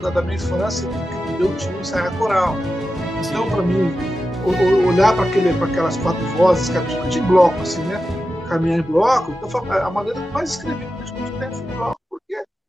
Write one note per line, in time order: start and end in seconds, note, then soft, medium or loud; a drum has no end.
0.00 0.22 E2 soft
0.00 0.39 E3 soft
0.00 0.37 G#3 medium
0.00 0.38 G#3 soft
0.00 0.22 B3 soft
0.00 0.38 G#4 soft
0.00 0.38 G#4 medium
0.00 0.57 G#4 soft
0.00 0.66 B4 soft
0.05 0.11 E2 medium
0.05 0.24 C#4 soft
0.05 1.34 E4 soft
0.12 0.18 E2 medium
0.20 0.27 E2 medium
0.20 0.48 B3 soft
0.24 0.31 B2 soft
0.24 0.31 G#3 soft
0.24 0.30 B3 soft
0.24 0.41 B3 soft
0.24 0.30 E4 soft
0.28 0.35 E2 medium
0.40 0.48 E1 medium
0.40 0.48 E2 medium
0.40 1.40 B2 soft
0.40 1.45 E3 medium
0.40 1.40 G#3 soft
0.40 0.91 B3 medium
0.40 0.57 B4 medium
0.40 0.91 B4 medium
0.40 0.93 B4 medium
0.40 concert bass drum medium
0.40 snare medium
0.40 crash soft
0.49 1.25 B3 soft
0.58 0.65 E1 soft
0.58 0.65 E2 soft
0.58 1.17 G#4 soft
0.58 0.75 G#4 soft
0.58 snare soft
0.67 1.08 B4 soft
0.74 0.81 E1 soft
0.74 0.82 E2 soft
0.74 0.92 A4 soft
0.74 0.99 E5 soft
0.74 snare soft
0.84 1.45 G#5 soft
0.91 0.99 E1 medium
0.91 1.00 E2 medium
0.91 1.43 E4 medium
0.91 1.43 G#4 medium
0.91 1.42 E5 medium
0.91 1.44 E5 medium
0.91 1.45 B5 soft
0.91 concert bass drum medium
0.91 snare medium
1.00 1.45 E5 soft
1.09 1.16 E1 soft
1.09 1.16 E2 soft
1.09 1.45 B4 soft
1.18 1.45 G#4 soft
1.26 1.33 E1 soft
1.26 1.33 E2 soft
1.26 1.45 B3 soft
1.26 snare soft
1.35 1.45 E4 soft
1.41 1.50 F#1 medium
1.41 1.50 F#2 medium
1.41 2.48 F#2 soft
1.41 2.44 D3 medium
1.41 3.44 A3 medium
1.41 1.59 D4 medium
1.41 1.60 D4 medium
1.41 1.94 A4 medium
1.41 1.50 D5 medium
1.41 1.61 D5 medium
1.41 concert bass drum medium
1.41 snare medium
1.53 2.27 F#3 soft
1.59 1.67 F#1 soft
1.59 1.68 F#2 soft
1.59 1.94 C#4 medium
1.59 1.95 C#4 medium
1.59 2.02 A4 soft
1.59 1.95 C#5 medium
1.59 1.94 C#5 medium
1.69 2.11 D4 soft
1.77 1.84 F#1 soft
1.77 1.85 F#2 soft
1.77 1.94 D5 soft
1.86 2.96 A5 soft
1.93 2.01 F#1 medium
1.93 2.02 F#2 medium
1.93 2.45 A3 medium
1.93 2.46 A3 medium
1.93 2.44 A4 medium
1.93 2.45 A4 medium
1.93 2.47 D5 soft
1.93 2.45 D5 medium
1.93 concert bass drum medium
1.93 snare medium
2.03 2.19 A4 soft
2.11 2.18 F#1 soft
2.11 2.19 F#2 soft
2.11 2.36 D4 soft
2.11 snare soft
2.21 2.71 A4 soft
2.28 2.35 F#1 soft
2.28 2.36 F#2 soft
2.28 2.47 F#3 soft
2.28 snare soft
2.38 2.47 D4 soft
2.45 2.52 A1 medium
2.45 2.53 A1 medium
2.45 3.50 A2 medium
2.45 3.48 E3 medium
2.45 2.96 C#4 medium
2.45 2.96 C#5 medium
2.45 2.62 C#5 medium
2.45 2.97 C#5 medium
2.45 concert bass drum medium
2.45 snare medium
2.55 3.31 E3 soft
2.62 2.70 A1 medium
2.62 2.71 A1 soft
2.62 3.22 E4 soft
2.62 2.80 B4 medium
2.62 snare soft
2.72 3.14 A4 soft
2.79 2.88 A1 soft
2.79 2.98 A4 medium
2.79 3.05 C#5 soft
2.79 snare medium
2.90 3.50 E5 soft
2.96 3.04 A1 medium
2.96 3.47 E4 medium
2.96 3.15 C#5 medium
2.96 3.48 E5 medium
2.96 3.50 A5 medium
2.96 concert bass drum medium
2.96 snare medium
3.15 3.21 A1 soft
3.15 3.22 A1 soft
3.15 3.50 A4 soft
3.15 3.21 B4 medium
3.23 3.50 E4 soft
3.31 3.38 A1 medium
3.31 3.39 A1 medium
3.31 3.50 E3 soft
3.31 3.48 A4 medium
3.31 snare soft
3.40 3.50 C#4 soft
3.46 3.55 B1 medium
3.46 4.50 B2 medium
3.46 3.95 B2 medium
3.46 5.50 F#3 medium
3.46 5.50 B3 medium
3.46 3.64 D#4 medium
3.46 3.65 D#4 medium
3.46 3.98 G#4 medium
3.46 3.65 D#5 medium
3.46 3.56 D#5 medium
3.46 concert bass drum medium
3.46 snare medium
3.56 4.33 F#3 soft
3.64 3.72 B1 soft
3.64 3.73 B1 medium
3.64 3.98 C#4 medium
3.64 3.98 C#4 loud
3.64 4.24 D#4 medium
3.64 3.97 C#5 medium
3.64 3.98 C#5 medium
3.74 4.16 F#4 medium
3.82 3.89 B1 soft
3.82 3.90 B1 medium
3.82 4.07 B4 soft
3.91 4.91 D#5 medium
3.98 4.06 B1 medium
3.98 4.07 B1 medium
3.98 4.15 D#4 medium
3.98 4.16 D#4 medium
3.98 4.16 F#4 medium
3.98 4.15 D#5 medium
3.98 4.99 F#5 medium
3.98 concert bass drum medium
3.98 snare medium
4.08 4.82 B4 medium
4.15 4.23 B1 medium
4.15 4.24 B1 medium
4.15 4.74 F#4 medium
4.15 4.23 G#4 medium
4.15 snare soft
4.25 4.66 D#4 soft
4.32 4.40 B1 medium
4.32 4.41 B1 medium
4.32 4.58 F#3 medium
4.32 4.98 F#4 medium
4.32 snare medium
4.42 5.41 B3 medium
4.48 4.57 B1 medium
4.48 4.58 B1 medium
4.48 5.53 B2 medium
4.48 4.81 F#4 loud
4.48 4.81 F#4 medium
4.48 4.80 F#5 medium
4.48 concert bass drum medium
4.48 snare medium
4.48 crash soft
4.59 5.33 F#3 medium
4.66 4.73 B1 medium
4.66 4.74 B1 medium
4.66 5.23 D#4 medium
4.66 snare soft
4.75 5.16 F#4 medium
4.82 4.90 B1 medium
4.82 4.91 B1 medium
4.82 5.00 G#4 loud
4.82 5.00 G#4 medium
4.82 5.08 B4 medium
4.82 5.00 G#5 medium
4.82 5.00 G#5 loud
4.82 snare medium
4.92 5.52 D#5 medium
4.99 5.07 B1 medium
4.99 5.08 B1 medium
4.99 5.50 F#4 loud
4.99 5.16 B4 medium
4.99 5.50 F#5 loud
4.99 5.52 F#5 medium
4.99 concert bass drum medium
4.99 snare medium
5.09 5.52 B4 medium
5.17 5.24 B1 medium
5.17 5.52 F#4 medium
5.17 5.24 A4 medium
5.25 5.52 D#4 medium
5.33 5.41 B1 medium
5.33 5.52 F#3 medium
5.33 5.40 G#4 medium
5.33 snare medium
5.43 5.52 B3 medium
5.50 5.57 A1 loud
5.50 5.58 A1 medium
5.50 6.54 A2 medium
5.50 6.36 E3 medium
5.50 5.84 C#4 loud
5.50 5.85 C#4 medium
5.50 6.36 C#4 medium
5.50 6.00 A4 medium
5.50 5.84 C#5 loud
5.50 5.85 C#5 medium
5.50 concert bass drum medium
5.50 snare medium
5.59 6.34 E3 medium
5.68 5.75 A1 medium
5.68 6.25 E4 medium
5.77 6.18 A4 medium
5.84 5.92 A1 medium
5.84 6.01 B3 medium
5.84 6.02 B3 medium
5.84 6.01 B4 medium
5.84 6.10 C#5 medium
5.94 6.54 E5 medium
6.01 6.08 A1 loud
6.01 6.08 A1 medium
6.01 6.52 A3 loud
6.01 6.53 A3 medium
6.01 6.52 A4 loud
6.01 6.53 C#5 medium
6.01 6.54 A5 medium
6.01 concert bass drum medium
6.01 snare medium
6.19 6.25 A1 medium
6.19 6.26 A1 medium
6.19 6.54 A4 medium
6.19 snare soft
6.26 6.54 E4 medium
6.35 6.42 A1 medium
6.35 6.43 A1 medium
6.35 6.54 E3 medium
6.35 snare medium
6.44 6.54 C#4 medium
6.51 6.59 B1 medium
6.51 6.60 B1 medium
6.51 7.58 B2 medium
6.51 7.57 D#3 medium
6.51 6.70 B3 medium
6.51 7.55 B3 medium
6.51 6.70 B3 medium
6.51 6.69 B4 medium
6.51 7.55 B4 medium
6.51 concert bass drum medium
6.51 snare medium
6.61 7.38 F#3 medium
6.70 6.77 B1 medium
6.70 7.29 D#4 medium
6.70 6.87 E4 medium
6.70 6.87 E5 loud
6.70 6.87 E5 medium
6.70 snare soft
6.79 7.21 F#4 soft
6.85 6.94 B1 medium
6.85 6.95 B1 medium
6.85 7.04 D#4 medium
6.85 7.12 B4 medium
6.85 7.03 D#5 medium
6.85 7.04 D#5 medium
6.85 snare medium
6.96 7.58 D#5 medium
7.03 7.11 B1 medium
7.03 7.12 B1 medium
7.03 7.21 B3 loud
7.03 7.22 B3 medium
7.03 7.10 B4 medium
7.03 7.21 B4 medium
7.03 7.58 F#5 medium
7.03 concert bass drum medium
7.03 snare medium
7.13 7.81 B4 medium
7.21 7.29 B1 medium
7.21 7.30 B1 medium
7.21 7.39 C#4 medium
7.21 7.58 F#4 soft
7.21 7.39 C#5 medium
7.21 7.29 C#5 medium
7.39 7.47 B1 medium
7.39 7.58 F#3 soft
7.39 7.57 D#4 medium
7.39 7.57 D#5 medium
7.39 snare soft
7.48 7.64 B3 soft
7.56 7.64 E1 medium
7.56 7.64 E2 medium
7.56 8.43 E3 medium
7.56 8.60 E3 medium
7.56 8.44 G#3 medium
7.56 8.08 E4 medium
7.56 8.09 E4 medium
7.56 8.05 G#4 medium
7.56 8.08 E5 medium
7.56 8.10 E5 medium
7.56 concert bass drum medium
7.56 snare medium
7.65 8.43 B3 soft
7.74 7.81 E1 soft
7.74 7.83 E2 medium
7.74 8.34 G#4 soft
7.82 8.25 B4 soft
7.91 7.99 E1 soft
7.91 7.99 E2 soft
7.91 8.16 E5 soft
8.01 9.64 G#5 soft
8.08 8.16 E1 medium
8.08 8.17 E2 medium
8.08 8.25 G#4 medium
8.08 9.64 B5 soft
8.08 concert bass drum medium
8.08 snare medium
8.17 9.64 E5 soft
8.26 8.34 E1 soft
8.26 8.34 E2 soft
8.26 8.44 A4 medium
8.26 9.11 B4 soft
8.35 8.94 G#4 soft
8.44 8.51 E1 medium
8.44 8.51 E2 medium
8.44 9.64 B3 soft
8.44 8.61 B4 medium
8.53 8.78 E4 soft
8.61 8.69 E1 soft
8.61 8.68 E2 soft
8.61 9.64 E3 soft
8.61 8.76 E4 soft
8.61 8.76 G#4 soft
8.61 9.59 G#5 soft
8.77 8.85 E1 soft
8.77 8.85 E2 soft
8.77 8.84 E4 soft
8.77 9.45 E4 soft
8.77 8.84 G#4 soft
8.94 9.02 E1 soft
8.94 9.01 E2 soft
8.94 9.02 E4 soft
8.94 9.01 G#4 soft
8.94 9.28 G#4 soft
9.11 9.19 E1 soft
9.11 9.18 E2 soft
9.11 9.28 E4 soft
9.11 9.27 G#4 soft
9.11 9.65 B4 soft
9.28 9.36 E1 soft
9.28 9.35 E2 soft
9.28 9.36 E4 soft
9.28 9.35 G#4 soft
9.28 9.64 G#4 soft
9.45 9.53 E1 soft
9.45 9.52 E2 soft
9.45 9.64 E4 soft
9.45 9.53 E4 soft
9.45 9.53 G#4 soft
9.61 9.70 F#1 soft
9.61 9.69 F#2 soft
9.61 10.66 F#2 soft
9.61 9.78 C#4 soft
9.61 9.78 A4 soft
9.61 10.64 F#5 soft
9.79 9.87 F#1 soft
9.79 9.86 F#2 soft
9.79 10.46 A3 soft
9.79 9.86 C#4 soft
9.79 9.86 A4 soft
9.96 10.04 F#1 soft
9.96 10.03 F#2 soft
9.96 10.29 C#4 soft
9.96 10.03 C#4 soft
9.96 10.03 A4 soft
10.13 10.21 F#1 medium
10.13 10.20 F#2 medium
10.13 10.30 C#4 medium
10.13 10.28 A4 medium
10.13 10.66 A4 soft
10.30 10.37 F#1 soft
10.30 10.37 F#2 soft
10.30 10.66 C#4 soft
10.30 10.38 C#4 soft
10.30 10.37 A4 soft
10.47 10.54 F#1 soft
10.47 10.54 F#2 soft
10.47 10.66 A3 soft
10.47 10.54 C#4 soft
10.47 10.54 A4 soft
10.64 10.71 G#1 medium
10.64 10.71 G#2 medium
10.64 11.69 G#2 medium
10.64 10.80 B3 medium
10.64 10.80 B4 medium
10.64 11.65 E5 medium
10.81 10.88 G#1 soft
10.81 10.88 G#2 soft
10.81 11.49 B3 soft
10.81 10.89 B3 soft
10.81 10.88 B4 soft
10.97 11.05 G#1 soft
10.97 11.05 G#2 soft
10.97 11.06 B3 soft
10.97 11.32 E4 soft
10.97 11.04 B4 soft
11.15 11.23 G#1 medium
11.15 11.22 G#2 medium
11.15 11.32 B3 medium
11.15 11.69 G#4 soft
11.15 11.31 B4 medium
11.32 11.40 G#1 soft
11.32 11.40 G#2 soft
11.32 11.41 B3 soft
11.32 11.69 E4 soft
11.32 11.39 B4 soft
11.50 11.57 G#1 soft
11.50 11.57 G#2 soft
11.50 11.84 B3 soft
11.50 11.58 B3 soft
11.50 11.58 B4 soft
11.67 11.75 B1 medium
11.67 11.74 B2 medium
11.67 11.93 B2 soft
11.67 11.84 B3 soft
11.67 11.83 B4 medium
11.67 11.93 D#5 soft
11.83 11.93 B1 soft
11.83 11.90 B2 soft
11.83 11.92 B2 soft
11.83 11.93 B3 soft
11.83 11.92 B4 soft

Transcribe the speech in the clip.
da, da minha infância, de, de ver o tio ensaiar coral. Então, para mim, o- o- olhar para aquelas quatro vozes, cara, principalmente em bloco, assim, né? caminhar em bloco. Então, a maneira que mais escrevi tempo foi bloco, porque